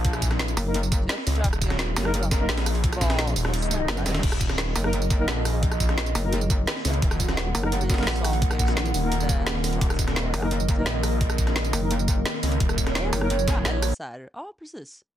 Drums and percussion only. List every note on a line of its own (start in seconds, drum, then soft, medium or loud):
0.05 kick loud
0.05 closed hi-hat loud
0.05 closed hi-hat medium
0.13 cross-stick medium
0.13 tambourine soft
0.22 kick medium
0.22 closed hi-hat medium
0.22 tambourine medium
0.31 cross-stick soft
0.31 snare soft
0.31 closed hi-hat soft
0.39 snare loud
0.39 closed hi-hat medium
0.48 closed hi-hat soft
0.48 tambourine soft
0.57 closed hi-hat medium
0.57 open hi-hat medium
0.57 tambourine medium
0.74 closed hi-hat medium
0.83 tambourine soft
0.92 kick loud
0.92 closed hi-hat medium
0.92 tambourine medium
1.09 snare loud
1.09 closed hi-hat loud
1.09 closed hi-hat medium
1.18 snare soft
1.27 snare medium
1.27 closed hi-hat medium
1.27 open hi-hat medium
1.27 tambourine medium
1.35 closed hi-hat soft
1.44 kick loud
1.44 closed hi-hat loud
1.44 closed hi-hat medium
1.53 cross-stick medium
1.53 tambourine soft
1.62 kick medium
1.62 closed hi-hat medium
1.62 tambourine medium
1.70 cross-stick soft
1.70 snare medium
1.70 closed hi-hat soft
1.79 snare loud
1.79 closed hi-hat loud
1.79 closed hi-hat medium
1.96 snare loud
1.96 closed hi-hat medium
1.96 open hi-hat medium
1.96 tambourine medium
2.05 cross-stick medium
2.14 closed hi-hat loud
2.14 closed hi-hat medium
2.23 tambourine soft
2.31 kick loud
2.31 snare loud
2.31 closed hi-hat medium
2.31 tambourine medium
2.49 snare loud
2.49 closed hi-hat medium
2.58 snare loud
2.58 closed hi-hat medium
2.66 cross-stick medium
2.66 open hi-hat medium
2.66 tambourine medium
2.75 closed hi-hat medium
2.84 kick loud
2.84 closed hi-hat loud
2.84 closed hi-hat medium
2.93 cross-stick medium
2.93 closed hi-hat soft
2.93 tambourine soft
3.01 kick medium
3.01 snare loud
3.01 closed hi-hat medium
3.01 tambourine medium
3.10 cross-stick soft
3.10 snare loud
3.10 closed hi-hat medium
3.10 closed hi-hat soft
3.19 snare loud
3.19 closed hi-hat medium
3.27 closed hi-hat soft
3.27 tambourine soft
3.36 closed hi-hat medium
3.36 open hi-hat medium
3.36 tambourine medium
3.45 cross-stick medium
3.45 snare soft
3.54 closed hi-hat medium
3.54 closed hi-hat loud
3.62 tambourine soft
3.71 closed hi-hat medium
3.71 tambourine medium
3.88 snare loud
3.88 closed hi-hat loud
3.88 closed hi-hat medium
3.97 snare medium
3.97 tambourine soft
4.06 snare loud
4.06 closed hi-hat medium
4.06 open hi-hat medium
4.06 tambourine medium
4.15 snare loud
4.15 closed hi-hat medium
4.15 closed hi-hat soft
4.23 kick loud
4.23 closed hi-hat loud
4.23 closed hi-hat medium
4.23 crash medium
4.32 cross-stick medium
4.32 tambourine soft
4.41 kick medium
4.41 closed hi-hat medium
4.41 tambourine medium
4.49 cross-stick soft
4.49 snare medium
4.49 closed hi-hat soft
4.58 snare loud
4.58 closed hi-hat medium
4.76 closed hi-hat medium
4.76 open hi-hat medium
4.76 tambourine medium
4.84 cross-stick medium
4.93 closed hi-hat loud
4.93 closed hi-hat medium
5.02 tambourine soft
5.10 kick loud
5.10 closed hi-hat medium
5.10 tambourine medium
5.28 snare loud
5.28 closed hi-hat loud
5.28 closed hi-hat medium
5.45 cross-stick medium
5.45 closed hi-hat medium
5.45 open hi-hat medium
5.45 tambourine medium
5.63 kick loud
5.63 closed hi-hat medium
5.63 closed hi-hat loud
5.71 cross-stick medium
5.71 tambourine soft
5.80 kick medium
5.80 closed hi-hat medium
5.80 tambourine medium
5.89 cross-stick soft
5.89 snare soft
5.89 closed hi-hat soft
5.98 snare loud
5.98 closed hi-hat medium
6.06 closed hi-hat soft
6.06 tambourine soft
6.15 closed hi-hat medium
6.15 open hi-hat medium
6.15 tambourine medium
6.33 closed hi-hat loud
6.33 closed hi-hat medium
6.41 tambourine soft
6.50 kick loud
6.50 closed hi-hat medium
6.50 tambourine medium
6.67 snare loud
6.67 closed hi-hat medium
6.67 closed hi-hat loud
6.76 snare soft
6.85 snare medium
6.85 closed hi-hat medium
6.85 open hi-hat medium
6.85 tambourine medium
6.94 closed hi-hat soft
7.02 kick loud
7.02 closed hi-hat loud
7.02 closed hi-hat medium
7.11 cross-stick medium
7.11 tambourine soft
7.20 kick medium
7.20 closed hi-hat medium
7.20 tambourine medium
7.29 cross-stick soft
7.29 snare medium
7.29 closed hi-hat soft
7.37 snare loud
7.37 closed hi-hat medium
7.55 closed hi-hat medium
7.55 open hi-hat medium
7.55 tambourine medium
7.63 cross-stick medium
7.72 closed hi-hat medium
7.81 tambourine soft
7.90 kick loud
7.90 snare medium
7.90 closed hi-hat medium
7.90 tambourine medium
7.94 snare medium
7.94 closed hi-hat medium
7.98 snare medium
7.98 closed hi-hat medium
8.03 snare medium
8.03 closed hi-hat medium
8.07 snare loud
8.07 closed hi-hat medium
8.16 closed hi-hat medium
8.24 cross-stick medium
8.24 open hi-hat medium
8.24 tambourine medium
8.33 closed hi-hat medium
8.42 kick loud
8.42 closed hi-hat medium
8.51 cross-stick medium
8.51 tambourine soft
8.59 kick medium
8.59 closed hi-hat medium
8.59 tambourine medium
8.68 cross-stick soft
8.68 snare soft
8.68 closed hi-hat soft
8.77 snare loud
8.77 closed hi-hat medium
8.86 closed hi-hat soft
8.86 tambourine soft
8.94 closed hi-hat medium
8.94 open hi-hat medium
8.94 tambourine medium
9.12 closed hi-hat medium
9.20 tambourine soft
9.29 kick loud
9.29 closed hi-hat medium
9.29 tambourine medium
9.47 snare loud
9.47 closed hi-hat medium
9.55 snare soft
9.64 snare medium
9.64 closed hi-hat medium
9.64 open hi-hat medium
9.64 tambourine medium
9.73 closed hi-hat soft
9.81 kick loud
9.81 closed hi-hat medium
9.90 cross-stick medium
9.90 tambourine soft
9.99 kick medium
9.99 closed hi-hat medium
9.99 tambourine medium
10.08 cross-stick soft
10.08 snare medium
10.08 closed hi-hat soft
10.16 snare loud
10.16 closed hi-hat medium
10.34 closed hi-hat medium
10.34 open hi-hat medium
10.34 tambourine medium
10.42 cross-stick medium
10.51 closed hi-hat medium
10.60 tambourine soft
10.69 kick loud
10.69 closed hi-hat medium
10.69 tambourine medium
10.86 snare loud
10.86 closed hi-hat medium
11.03 cross-stick medium
11.03 closed hi-hat medium
11.03 open hi-hat medium
11.03 tambourine medium
11.21 kick loud
11.21 closed hi-hat loud
11.21 closed hi-hat medium
11.30 cross-stick medium
11.30 tambourine soft
11.38 kick medium
11.38 closed hi-hat medium
11.38 tambourine medium
11.47 cross-stick soft
11.47 snare soft
11.47 closed hi-hat soft
11.56 snare loud
11.56 closed hi-hat medium
11.64 closed hi-hat soft
11.64 tambourine soft
11.73 closed hi-hat medium
11.73 open hi-hat medium
11.73 tambourine medium
11.91 closed hi-hat loud
11.91 closed hi-hat medium
11.99 tambourine soft
12.08 kick loud
12.08 closed hi-hat medium
12.08 tambourine medium
12.26 snare loud
12.26 closed hi-hat medium
12.34 snare soft
12.43 snare medium
12.43 closed hi-hat medium
12.43 open hi-hat medium
12.43 tambourine medium
12.52 closed hi-hat soft
12.60 kick loud
12.60 closed hi-hat loud
12.60 closed hi-hat medium
12.69 cross-stick medium
12.69 tambourine soft
12.78 kick medium
12.78 closed hi-hat medium
12.78 tambourine medium
12.87 cross-stick soft
12.87 snare medium
12.87 closed hi-hat soft
12.95 snare loud
12.95 closed hi-hat loud
12.95 closed hi-hat medium
13.13 closed hi-hat medium
13.13 open hi-hat medium
13.13 tambourine medium
13.21 cross-stick medium
13.30 closed hi-hat medium
13.39 tambourine soft
13.48 kick loud
13.48 snare loud
13.48 closed hi-hat medium
13.48 tambourine medium
13.65 snare loud
13.65 closed hi-hat loud
13.65 closed hi-hat medium
13.82 cross-stick medium
13.82 closed hi-hat medium
13.82 open hi-hat medium
13.82 tambourine medium